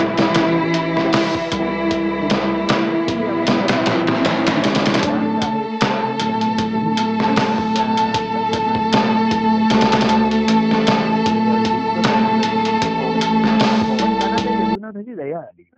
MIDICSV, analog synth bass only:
0, 0, Header, 1, 2, 480
1, 0, Start_track
1, 0, Tempo, 779221
1, 1177, Time_signature, 4, 2, 24, 8
1, 9088, End_track
2, 0, Start_track
2, 0, Title_t, "Analog synth bass"
2, 0, Program_c, 0, 38
2, 0, Note_on_c, 0, 26, 86
2, 192, Note_off_c, 0, 26, 0
2, 219, Note_on_c, 0, 33, 77
2, 677, Note_off_c, 0, 33, 0
2, 938, Note_on_c, 0, 36, 83
2, 1637, Note_off_c, 0, 36, 0
2, 1897, Note_on_c, 0, 26, 86
2, 2136, Note_off_c, 0, 26, 0
2, 2139, Note_on_c, 0, 26, 80
2, 2861, Note_on_c, 0, 31, 91
2, 2871, Note_off_c, 0, 26, 0
2, 3073, Note_off_c, 0, 31, 0
2, 3098, Note_on_c, 0, 26, 104
2, 3312, Note_off_c, 0, 26, 0
2, 3820, Note_on_c, 0, 26, 85
2, 5718, Note_off_c, 0, 26, 0
2, 5737, Note_on_c, 0, 26, 89
2, 5951, Note_off_c, 0, 26, 0
2, 5976, Note_on_c, 0, 38, 97
2, 6436, Note_off_c, 0, 38, 0
2, 6456, Note_on_c, 0, 33, 91
2, 6916, Note_off_c, 0, 33, 0
2, 6937, Note_on_c, 0, 26, 88
2, 7636, Note_off_c, 0, 26, 0
2, 7659, Note_on_c, 0, 26, 87
2, 7872, Note_off_c, 0, 26, 0
2, 7897, Note_on_c, 0, 33, 77
2, 8356, Note_off_c, 0, 33, 0
2, 8618, Note_on_c, 0, 36, 79
2, 9088, Note_off_c, 0, 36, 0
2, 9088, End_track
0, 0, End_of_file